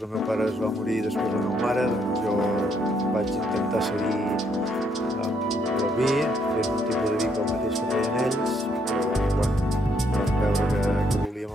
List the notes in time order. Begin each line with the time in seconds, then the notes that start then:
0.15 G3 A3 B3 F#5 A5, shaker
0.19 D4 F#4 B4
0.33 shaker
0.47 shaker
0.62 shaker
0.75 shaker
1.03 shaker
1.15 A3 B3 D4 F#4, shaker
1.31 shaker
1.54 A3 B3
1.59 D4 E4, shaker
1.74 shaker
1.87 shaker
2.15 shaker
2.30 shaker
2.38 A3 B3
2.43 D4 F#4, shaker
2.58 shaker
2.71 shaker
2.86 shaker
2.99 shaker
3.27 shaker
3.40 A3 B3 D4 F#4, shaker
3.56 shaker
3.78 A3 B3
3.83 D4 E4, shaker
3.98 shaker
4.11 shaker
4.39 shaker
4.54 shaker
4.62 A3 B3
4.67 E4 F#4 D5 E5 B5, shaker
4.82 shaker
4.95 shaker
5.10 shaker
5.23 shaker
5.51 shaker
5.63 A3 B3 E4, shaker
5.68 F#4
5.79 shaker
6.03 A3 B3
6.07 E4 F#4, shaker
6.22 shaker
6.35 shaker
6.63 shaker
6.78 shaker
6.87 A3 B3 A5
6.91 E4 F#4, shaker
7.06 shaker
7.20 shaker
7.35 shaker
7.47 shaker
7.75 shaker
7.88 A3 B3 E4 F#4, shaker
8.03 shaker
8.19 shaker
8.29 A3 B3 E4 A4, shaker
8.46 shaker
8.59 shaker
8.85 A3 B3 E4 F#4, shaker
9.02 shaker
9.12 G1 G3 A3 B3 B4 F#5 A5, shaker
9.16 D4 F#4
9.30 shaker
9.43 high conga, shaker
9.57 low conga, shaker
9.71 shaker
9.86 high conga
9.99 B1, shaker
10.12 A3 B3 D4 F#4, shaker
10.27 G1, high conga, shaker
10.52 A3 B3, shaker
10.57 D4 E4
10.70 high conga, shaker
10.83 shaker
11.11 high conga, shaker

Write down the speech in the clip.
el meu pare es va morir després la meva mare, doncs jo vaig intentar seguir amb la vi, fent un tipus de vi que el mateix que feien ells, però bueno, vam veure que, que volíem